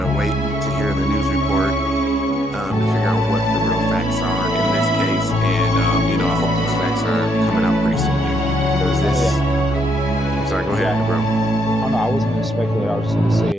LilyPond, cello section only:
\new Staff \with { instrumentName = "Cello section" } { \time 3/4 \key a \major \tempo 4 = 67 gis8 cis'2~ cis'8 | a4. b4. | cis'4 b4 a4 | fis4. e16 fis16 gis4 |
a2~ a8 r8 | }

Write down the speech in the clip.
to wait to hear the news report um, to figure out what the real facts are in this case, and um, you know I hope those facts are coming out pretty soon here because this. Oh, this. yeah. I'm sorry. Go ahead, Yeah. bro. Oh no, I wasn't going to speculate. I was just going to say